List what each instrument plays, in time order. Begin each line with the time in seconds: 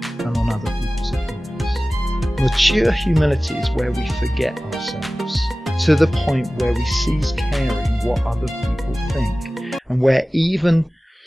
Already playing: analog synth pad C#3 F3 A#3 F4
0.04 clap, shaker
0.19 synth stab F3 A#3 C#4 A#4, shaker
0.35 808-style bass G1, violin section A#5, kick, closed hi-hat, shaker
0.50 cross-stick, shaker
0.66 808-style bass F1, analog synth pad C3 G#3 F4, synth stab F3 G#3 C4 G#4, violin section G#5, shaker
0.82 shaker
0.98 closed hi-hat, shaker
1.13 808-style bass F1, synth stab F3 G#3 C4 G#4, violin section F5, kick, shaker
1.29 cross-stick, shaker
1.44 shaker
1.60 808-style bass C2, synth stab F3 G#3 C4 G#4, violin section G#5, kick, closed hi-hat, shaker
1.75 violin section A#5, cross-stick, shaker
1.91 808-style bass F1, violin section C6, shaker
2.07 shaker
2.22 synth stab F3 G#3 C4 G#4, kick, closed hi-hat, shaker
2.38 808-style bass F1, violin section G#5, cross-stick, shaker
2.54 clap, shaker
2.69 synth stab F3 G#3 C4 G#4, shaker
2.85 808-style bass G1, violin section G#5, kick, closed hi-hat, shaker
3.01 shaker
3.16 808-style bass D#2, analog synth pad D#3 G3 A#3 G4, synth stab G3 A#3 D#4 A#4, kick, shaker
3.32 shaker
3.48 violin section F5, closed hi-hat, shaker
3.63 808-style bass A#1, synth stab G3 A#3 D#4 A#4, kick, shaker
3.79 cross-stick, shaker
3.94 violin section G5, shaker
4.10 808-style bass C2, synth stab G3 A#3 D#4 A#4, violin section A#5, kick, closed hi-hat, shaker
4.25 shaker
4.41 shaker
4.57 cross-stick, shaker
4.72 synth stab G3 A#3 D#4 A#4, violin section G5, closed hi-hat, shaker
4.88 cross-stick, shaker
5.04 clap, shaker
5.19 synth stab G3 A#3 D#4 A#4, shaker
5.35 808-style bass A#1, violin section A#5, kick, closed hi-hat, shaker
5.50 cross-stick, shaker
5.66 808-style bass F2, analog synth pad C3 F3 G#3 F4, synth stab G#3 C4 F4 C5, violin section G#5, shaker
5.82 shaker
5.98 closed hi-hat, shaker
6.13 808-style bass F2, synth stab G#3 C4 F4 C5, violin section F5, kick, shaker
6.29 cross-stick, shaker
6.44 shaker
6.60 808-style bass C2, synth stab G#3 C4 F4 C5, violin section G#5, kick, closed hi-hat, shaker
6.75 violin section A#5, cross-stick, shaker
6.91 808-style bass G#1, violin section C6, shaker
7.07 shaker
7.22 synth stab G#3 C4 F4 C5, kick, closed hi-hat, shaker
7.38 808-style bass G#1, violin section G#5, cross-stick, shaker
7.54 violin section F5, clap, shaker
7.69 synth stab G#3 C4 F4 C5, shaker
7.85 808-style bass A#1, kick, closed hi-hat, shaker
8.01 shaker
8.16 808-style bass A#1, analog synth pad C#3 A#3, synth stab A#3 C#4 F4 C#5, kick, shaker
8.32 shaker
8.47 violin section F5, closed hi-hat, shaker
8.63 808-style bass G1, synth stab A#3 C#4 F4 C#5, kick, shaker
8.79 cross-stick, shaker
8.94 violin section G#5, shaker
9.10 808-style bass G#1, synth stab A#3 C#4 F4 C#5, violin section A#5, kick, closed hi-hat, shaker
9.25 shaker
9.41 shaker
9.57 cross-stick, shaker
9.72 synth stab A#3 C#4 F4 C#5, violin section G#5, closed hi-hat, shaker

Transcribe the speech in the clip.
and on other people's opinions. Mature humility is where we forget ourselves to the point where we cease caring what other people think and where even